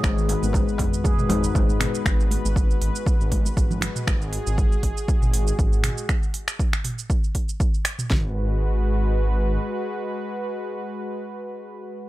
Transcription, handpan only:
X:1
M:4/4
L:1/16
Q:"Swing 16ths" 1/4=119
K:G#m
V:1 name="Handpan" clef=bass
G, D, z B, G, z3 G G, D z G, z B, z | z16 | z16 | z16 |
z16 | z16 |]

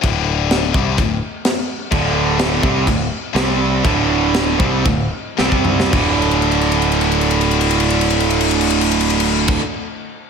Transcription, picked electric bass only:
X:1
M:4/4
L:1/8
Q:1/4=116
K:Cmix
V:1 name="Picked electric bass" clef=bass
D,,,3 C,, D,,, z3 | D,,,3 C,, D,,, z C,,2 | D,,,3 C,, D,,, z C,,2 | D,,,8- |
D,,,4- D,,, z3 |]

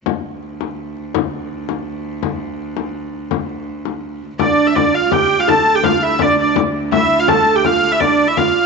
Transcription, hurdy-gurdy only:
X:1
M:3/4
L:1/16
Q:1/4=166
K:Dm
V:1 name="Hurdy-gurdy"
z12 | z12 | z12 | z12 |
d3 e d2 f2 g3 f | a3 g f2 e2 d2 d2 | z4 e3 f a3 g | f3 e d3 e f4 |]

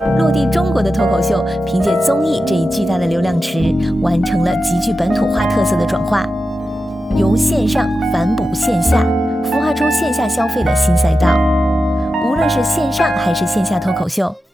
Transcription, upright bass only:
X:1
M:4/4
L:1/8
Q:"Swing" 1/4=68
K:Db
V:1 name="Upright bass" clef=bass
C,,4 =G,,,3 z | F,,,4 A,,,4 | A,,,4 E,,4 | D,,3 z A,,,4 |]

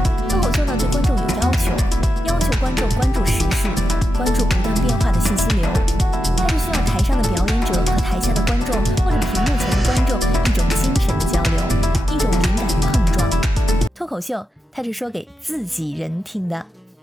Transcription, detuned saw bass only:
X:1
M:4/4
L:1/16
Q:1/4=121
K:Em
V:1 name="Detuned saw bass" clef=bass
z2 E,,,2 z E,,,3 B,,, z2 E,,2 z E,,,2 | z2 E,,,2 z E,,,2 z E,,,2 z E,,, z2 E,,,2 | z2 E,,,2 z E,,,2 z E,,,2 z E,,, z2 E,,,2 | z2 E,,,2 z E,,,2 z E,,,2 z E,,, z2 E,,,2 |
z2 E,,,2 z E,,,2 z E,,,2 z E,,,2 z B,,, z | z2 E,,,2 z E,,,2 z E,,,2 z E,,, z2 E,,,2 | z2 E,,,2 z E,,,2 z E,,,2 z E,,, z2 E,,,2 |]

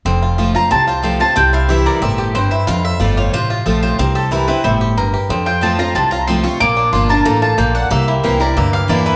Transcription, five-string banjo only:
X:1
M:4/4
L:1/8
Q:1/4=183
K:F
V:1 name="Five-string banjo"
C F F F C F C F | C E G B C G C E | F2 F F F F F F | C G E C E G B G |
C F C F C F C F | B, D F B B, F B, D | B, E G B B, G B, E |]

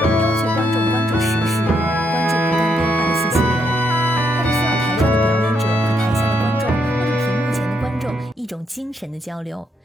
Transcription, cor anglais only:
X:1
M:3/4
L:1/8
Q:1/4=109
K:Bdor
V:1 name="Cor anglais"
E4 F E | E z G G3 | F2 E D D2 | E2 C4 |
D4- D z |]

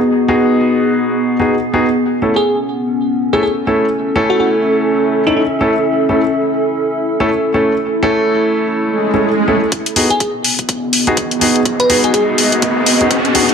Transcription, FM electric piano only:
X:1
M:4/4
L:1/16
Q:"Swing 16ths" 1/4=124
K:G#phr
V:1 name="FM electric piano"
z16 | z3 G2 z6 G G z3 | z3 F F z6 D D z3 | z16 |
z16 | z3 G2 z8 z3 | z B2 G G z8 z3 |]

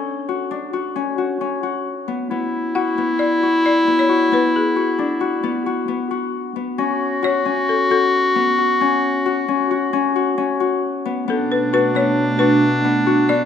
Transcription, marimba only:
X:1
M:5/4
L:1/16
Q:1/4=134
K:Bdor
V:1 name="Marimba"
A4 z16 | z4 f4 d4 d3 c3 B2 | G12 z8 | z4 c4 A2 A8- A2- |
A16 z4 | A2 B2 B2 c4 B8 d2 |]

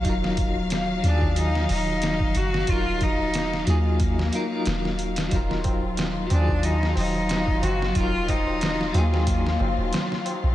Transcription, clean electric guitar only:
X:1
M:4/4
L:1/16
Q:"Swing 16ths" 1/4=91
K:Ebm
V:1 name="Clean electric guitar"
[G,EFB]6 [E,G,FA]8- [E,G,FA]2 | [G,EFB]6 [G,EFA]4 [G,EFB] [G,EFB]4- [G,EFB] | [G,EFB]6 [E,G,FA]8- [E,G,FA]2 | [G,EFB]6 [G,EFA]8- [G,EFA]2 |]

